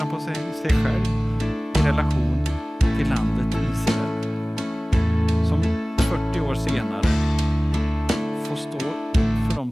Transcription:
Already playing: steel-string acoustic guitar D3 A3 D4 E4 A4
0.00 ride
0.34 steel-string acoustic guitar D4 E4 A4, ride
0.69 fingered electric bass A1, steel-string acoustic guitar D3 A3 D4 E4 A4, kick, ride
1.05 ride
1.40 steel-string acoustic guitar A3 D4 E4 A4, ride
1.75 fingered electric bass D2, steel-string acoustic guitar D3 A3 D4 E4 A4, kick, snare, ride
2.10 ride
2.46 steel-string acoustic guitar D4 E4 A4, ride
2.81 fingered electric bass A1, steel-string acoustic guitar A2 E3 A3 C#4 E4 A4, kick, ride
3.16 ride
3.51 steel-string acoustic guitar A3 C#4 E4 A4, ride
3.87 steel-string acoustic guitar A2 E3 A3 C#4 E4 A4, snare, ride
4.22 ride
4.57 steel-string acoustic guitar A3 C#4 E4 A4, ride
4.92 fingered electric bass E2, steel-string acoustic guitar A2 E3 A3 C#4 E4 A4, kick, ride
5.28 ride
5.62 steel-string acoustic guitar A3 C#4 E4 A4, ride
5.98 fingered electric bass A1, steel-string acoustic guitar A2 E3 A3 C#4 E4 A4, kick, snare, ride
6.34 ride
6.67 steel-string acoustic guitar A3 C#4 E4 A4, ride
7.02 fingered electric bass D2, steel-string acoustic guitar D3 A3 D4 E4 A4, kick, crash
7.38 ride
7.72 steel-string acoustic guitar A3 D4 E4 A4, ride
8.09 steel-string acoustic guitar D3 A3 D4 E4 A4, snare, ride
8.45 ride
8.79 steel-string acoustic guitar D4 E4 A4, ride
9.14 fingered electric bass A1, steel-string acoustic guitar D3 A3 D4 E4 A4, kick, ride
9.50 ride

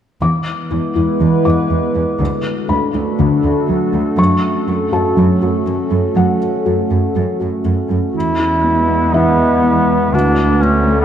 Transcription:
0.21 cello section E2, synth pluck E3, analog synth pad G#3 B3 E4 B4, felt piano D6
0.71 cello section E2, synth pluck E4
0.96 cello section E2, synth pluck E4
1.21 cello section E2, synth pluck E3
1.45 cello section E2, synth pluck E4, felt piano D6
1.70 cello section E2, synth pluck G#3
1.95 cello section E2, synth pluck B3
2.20 cello section D2, synth pluck D3, analog synth pad A3 D4 F#4 A4
2.69 cello section D2, synth pluck D4, felt piano B5
2.94 cello section D2, synth pluck D4
3.19 cello section D2, synth pluck D3
3.44 cello section D2, synth pluck D4
3.69 cello section D2, synth pluck F#3
3.93 cello section D2, synth pluck A3
4.18 cello section F#2, synth pluck F#3, analog synth pad C#4, felt piano C#6
4.68 cello section F#2, synth pluck F#4
4.92 cello section F#2, synth pluck F#4, felt piano A4 A5
5.17 cello section F#2, synth pluck F#3
5.42 cello section F#2, synth pluck F#4
5.67 cello section F#2, synth pluck A3
5.91 cello section F#2, synth pluck C#4
6.16 cello section F#2, synth pluck F#3, felt piano F#5
6.66 cello section F#2, synth pluck F#4
6.91 cello section F#2, synth pluck F#4
7.15 cello section F#2, synth pluck F#3
7.40 cello section F#2, synth pluck F#4
7.64 cello section F#2, synth pluck A3
7.90 cello section F#2, synth pluck C#4
8.14 cello section E2, synth pluck E3, analog synth pad G#3 B3 E4 B4, duduk E4
8.39 synth pluck E4
8.64 synth pluck B3
8.89 synth pluck B3
9.13 synth pluck E3, duduk B3, felt piano E4 E5
9.38 synth pluck B3
9.63 synth pluck B3
10.13 cello section D2, synth pluck D3, analog synth pad D3 A3 F#4 A4, duduk D4, felt piano F#4 F#5
10.38 synth pluck D4
10.63 synth pluck A3, duduk C#4
10.87 synth pluck A3
11.00 duduk B3

